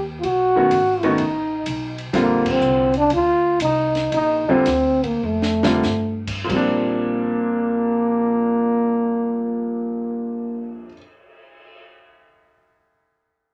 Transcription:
Already playing: D#2
0.20 B1 F4 F#4, ride
0.56 D#3 A3 B3 C#4 F#4
0.71 G#1, hi-hat pedal, ride
1.03 D#3 A3 B3 C#4 D#4 F#4, ride
1.18 A1, ride
1.66 B1, hi-hat pedal, ride
1.98 ride
2.13 A#1 D3 G3 A#3 C4 F4, snare, ride
2.19 A#3
2.46 kick, crash
2.51 C4
2.61 C2, hi-hat pedal
2.94 D4, ride
3.10 D2 F4, ride
3.60 C2 D#4, hi-hat pedal, ride
3.95 snare, ride
4.12 A#1 D#4, ride
4.49 D3 G3 A#3 C4 F4, muted upright bass stroke
4.66 D2, snare, hi-hat pedal, ride
5.04 A#3, kick, ride
5.23 F2 A3
5.42 snare
5.63 D3 G3 A#3 C4 F4, snare
5.83 G2, snare, hi-hat pedal
6.27 kick, crash
6.44 A#2 F3
6.49 A#1 G3 A#3 C4, kick, crash
6.56 D4
6.96 cymbal swell

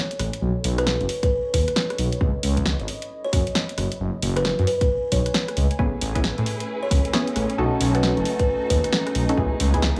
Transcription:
Already playing: A4 C#5 G#5 B5
0.11 closed hi-hat
0.19 A1, cross-stick, open hi-hat
0.33 closed hi-hat
0.42 B1
0.64 B1, open hi-hat
0.78 B4, cross-stick, closed hi-hat
0.87 snare
1.01 F#1, closed hi-hat
1.09 D#5, open hi-hat
1.23 B4, kick, closed hi-hat
1.54 D#2 B4, kick, open hi-hat
1.68 cross-stick, closed hi-hat
1.76 snare
1.90 cross-stick, closed hi-hat
1.98 B1, open hi-hat
2.12 closed hi-hat
2.21 C#2 E4, kick
2.43 C#2, open hi-hat
2.57 kick, closed hi-hat
2.66 snare
2.80 G#1, closed hi-hat
2.88 open hi-hat
3.02 closed hi-hat
3.25 C#5
3.33 F#2, kick, cross-stick, open hi-hat
3.47 closed hi-hat
3.55 snare
3.69 closed hi-hat
3.78 F#1, cross-stick, open hi-hat
3.92 closed hi-hat
4.00 F#1 G#5
4.22 F#1, open hi-hat
4.34 A3 B4, cross-stick, closed hi-hat
4.45 snare
4.59 F#2, closed hi-hat
4.67 B4, open hi-hat
4.81 B4, kick, closed hi-hat
5.12 B1 C#5, kick, open hi-hat
5.26 cross-stick, closed hi-hat
5.34 snare
5.48 cross-stick, closed hi-hat
5.57 C#2, open hi-hat
5.71 closed hi-hat
5.79 A1 B3 C#4 E4 G#4 B4, kick
6.01 A1, open hi-hat
6.15 B3 C#4 E4 G#4, kick, closed hi-hat
6.24 snare
6.38 A2, closed hi-hat
6.46 open hi-hat
6.60 closed hi-hat
6.83 C#5
6.91 C#2, kick, cross-stick, open hi-hat
7.05 closed hi-hat
7.13 B3 C#4 E4 G#4, snare
7.27 closed hi-hat
7.36 A1, cross-stick, open hi-hat
7.50 closed hi-hat
7.58 B1 C#4 D#4 F#4 A4
7.81 B1, open hi-hat
7.88 D#5
7.95 C#4 D#4 F#4 A4 B4, cross-stick, closed hi-hat
8.03 snare
8.17 F#1, closed hi-hat
8.25 open hi-hat
8.39 B4, kick, closed hi-hat
8.70 D#2 B4, kick, open hi-hat
8.84 cross-stick, closed hi-hat
8.93 snare
9.07 cross-stick, closed hi-hat
9.15 B1, open hi-hat
9.29 C#4 D#4 F#4 A4, closed hi-hat
9.37 C#2 E3 B3 D#4 E4 G#4, kick
9.56 C#5, open hi-hat
9.60 C#2
9.74 B3 D#4 E4 G#4, kick, closed hi-hat
9.82 snare

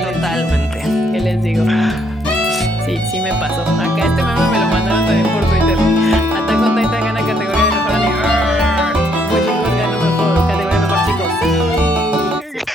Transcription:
Already playing: B1 B2 D5
0.13 E3 G3 B3 E4 E5
0.31 B3 E4
0.49 D2 D3
0.83 D3 A3 D4 F#4
1.19 A1 A2
1.54 D3 A3 D4 F#4
1.90 D2 D3
2.24 D3 A3 D4 F#4 E5
2.60 A1 F#2 F#5
2.79 D5
2.95 G2 F#5
3.31 A1 A2 A3
3.49 C#4
3.66 E3 A3 C#4 E4
3.84 C#4 E4 G4
4.01 E1 E2 E4
4.20 G4
4.35 E3 A3 C#4 E4 B5
4.54 E4 A5
4.71 A1 A2 A3 F#5
4.90 E4 E5
5.06 E3 A3 C#4 E4 B4
5.24 C#4 E4 A4
5.42 E1 E2 A3 F#4
5.60 E4
5.76 E3 A3 C#4 E4
5.96 A3
6.12 D2 D3 A3
6.31 D4
6.48 D3 A3 D4 F#4
6.66 A3
6.83 A1 A2 D4
7.01 A3
7.18 D3 A3 D4 F#4
7.36 D4 F#4
7.53 D2 D3 A3 D6
7.72 D4 A5
7.89 B1 D3 A3 D4 F#4 F5
8.07 D4 F#4 C6
8.24 C#2 G2 D4 F5
8.42 D4 D5
8.59 D2 F#2 D4 A5
8.77 D4 D5
8.94 E2 G3 C5
9.13 E4 E5
9.29 E3 G3 B3 E4 C5
9.47 B3 A4
9.64 B1 B2 G3 D5
9.83 E4 B4
10.00 E3 G3 B3 E4
10.19 G3 B3 E4
10.35 E2 B3
10.54 G3
10.71 G2 E3 G3 B3 E4
10.89 G4
10.94 A5
11.06 F#2 B2 B5
11.17 F#5
11.25 E4
11.29 A5
11.41 E2 E3 G3 B3 E4 B5
11.53 F#5
11.60 B3
11.66 F#5
11.77 D2 D3 D4
11.96 A3
12.12 D3 A3 D4 F#4
12.30 D4 F#4

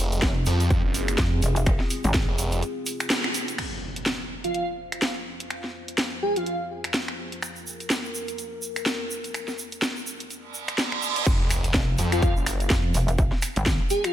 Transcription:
Already playing: F1 C4 F4 G#4
0.12 closed hi-hat, shaker
0.22 F1, kick, snare, closed hi-hat, shaker
0.46 F2, open hi-hat, shaker
0.60 closed hi-hat, shaker
0.70 kick, closed hi-hat, shaker
0.84 F#1
0.94 open hi-hat, shaker
1.08 finger snap, closed hi-hat, shaker
1.18 F2, kick, snare, closed hi-hat, shaker
1.42 F1, open hi-hat, shaker
1.56 closed hi-hat, shaker
1.66 finger snap, kick, closed hi-hat, shaker
1.80 snare
1.90 open hi-hat, shaker
2.04 G#1, closed hi-hat, shaker
2.14 kick, snare, closed hi-hat, shaker
2.28 F1
2.38 F1, open hi-hat, shaker
2.52 closed hi-hat, shaker
2.62 closed hi-hat, shaker
2.86 open hi-hat, shaker
3.00 finger snap, closed hi-hat, shaker
3.10 snare, closed hi-hat, shaker
3.24 finger snap
3.34 open hi-hat, shaker
3.48 closed hi-hat, shaker
3.58 F3 F4 C5, finger snap, closed hi-hat, crash, impact
3.96 closed hi-hat
4.06 snare, closed hi-hat
4.44 F4, closed hi-hat
4.54 F4, closed hi-hat
4.92 finger snap, closed hi-hat
5.02 snare, closed hi-hat
5.40 closed hi-hat
5.50 finger snap, closed hi-hat
5.64 snare
5.88 closed hi-hat
5.98 snare, closed hi-hat
6.23 G#4
6.36 F4, closed hi-hat
6.46 F4, closed hi-hat
6.84 finger snap, closed hi-hat
6.94 snare, closed hi-hat
7.08 finger snap
7.32 closed hi-hat
7.42 A#4, finger snap, closed hi-hat, shaker
7.56 shaker
7.67 shaker
7.80 closed hi-hat, shaker
7.90 snare, closed hi-hat, shaker
8.05 shaker
8.15 shaker
8.28 closed hi-hat, shaker
8.38 closed hi-hat, shaker
8.62 shaker
8.76 finger snap, closed hi-hat, shaker
8.86 snare, closed hi-hat, shaker
9.11 shaker
9.24 closed hi-hat, shaker
9.34 finger snap, closed hi-hat, shaker
9.48 snare, shaker
9.59 shaker
9.72 closed hi-hat, shaker
9.82 snare, closed hi-hat, shaker
9.96 shaker
10.07 shaker
10.20 closed hi-hat, shaker
10.30 closed hi-hat, reverse cymbal, shaker
10.54 shaker
10.68 finger snap, closed hi-hat, shaker
10.78 snare, closed hi-hat, shaker
10.92 finger snap
11.02 shaker
11.16 closed hi-hat, shaker
11.26 F1, kick, closed hi-hat, crash, sub drop, shaker
11.50 finger snap, open hi-hat, shaker
11.64 closed hi-hat, shaker
11.74 F1, kick, snare, closed hi-hat, shaker
11.98 F2, open hi-hat, shaker
12.12 F4, finger snap, closed hi-hat, shaker
12.22 F4, kick, closed hi-hat, shaker
12.36 F#1, shaker
12.46 finger snap, open hi-hat, shaker
12.60 closed hi-hat, shaker
12.70 F2, kick, snare, closed hi-hat, shaker
12.94 F1, open hi-hat, shaker
13.08 closed hi-hat, shaker
13.18 kick, closed hi-hat, shaker
13.32 snare
13.42 finger snap, open hi-hat, shaker
13.56 G#1, closed hi-hat, shaker
13.66 kick, snare, closed hi-hat, shaker
13.90 G#4, open hi-hat, shaker
14.04 F4, finger snap, closed hi-hat, shaker

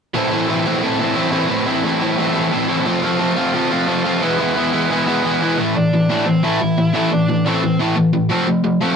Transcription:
0.14 A2 E3 A3 C4 E4
0.31 A2 E3 A3 C4 E4
0.47 A2 E3 A3 C4 E4
0.65 A2 E3 A3 C4 E4
0.81 A2 E3 A3 C4 E4
0.99 A2 E3 A3 C4 E4
1.14 A2 E3 A3 C4 E4
1.31 A2 E3 A3 C4 E4
1.49 A2 E3 A3 C4 E4
1.66 A2 E3 A3 C4 E4
1.83 A2 E3 A3 C4 E4
2.01 A2 E3 A3 C4 E4
2.17 A2 E3 A3 C4 E4
2.34 A2 E3 A3 C4 E4
2.52 A2 E3 A3 C4 E4
2.68 A2 E3 A3 C4 E4
2.85 F3 A3 C4 F4
3.02 F3 A3 C4 F4
3.18 F3 A3 C4 F4
3.36 F3 A3 C4 F4
3.53 F3 A3 C4 F4
3.71 F3 A3 C4 F4
3.87 F3 A3 C4 F4
4.04 F3 A3 C4 F4
4.22 E3 G#3 B3 E4
4.38 E3 G#3 B3 E4
4.55 E3 G#3 B3 E4
4.73 E3 G#3 B3 E4
4.90 E3 G#3 B3 E4
5.06 E3 G#3 B3 E4
5.24 E3 G#3 B3 E4
5.42 E3 G#3 B3 E4
5.58 A2 E3 A3
5.75 A2 E3 D4 D5
5.93 A2 E3
6.09 A2 E3 A3
6.26 A2 E3 C4 C5
6.43 A2 E3 A3 E4 E5
6.61 A2 E3
6.78 A2 E3
6.93 A2 E3 A3 E4 E5
7.11 A2 E3 D4 D5
7.28 A2 E3
7.46 A2 E3 A3 C4 C5
7.63 A2 E3
7.79 A2 E3 A3
7.96 A2 E3
8.13 A2 E3
8.29 F3 A3 C4
8.47 F3 A3
8.64 F3 A3
8.81 F3 A3 C4

